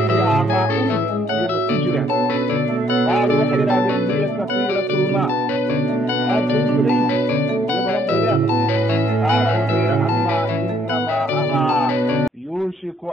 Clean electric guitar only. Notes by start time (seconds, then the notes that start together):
0.10 E5
0.50 G#5
0.70 A4
0.90 E5
1.29 F#5
1.49 E5
1.69 D5
2.10 A5
2.30 B4
2.50 D5
2.90 F#5
3.10 D5
3.30 D5
3.70 A5
3.89 B4
4.09 D5
4.50 F#5
4.70 D5
4.90 D5
5.29 A5
5.49 B4
5.69 D5
6.09 F#5
6.29 D5
6.50 D5
6.89 A5
7.09 B4
7.29 D5
7.69 F#5
7.89 D5
8.09 E5
8.49 A5
8.69 B4
8.89 E5
9.29 F#5
9.49 E5
9.69 E5
10.09 A5
10.29 B4
10.49 E5
10.89 F#5
11.09 E5
11.29 D5
11.69 A5
11.89 B4
12.09 D5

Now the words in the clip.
fiihaa maa-un? Biyo ma ku jiraan. Qaaluu waxay yidhahdeen hiya kahiirat lmaa aad bay u badan yihiin. Biyo badan bay leedahay. Qaala wuxuu yidhi amaa ina maa'ahaa yuushiku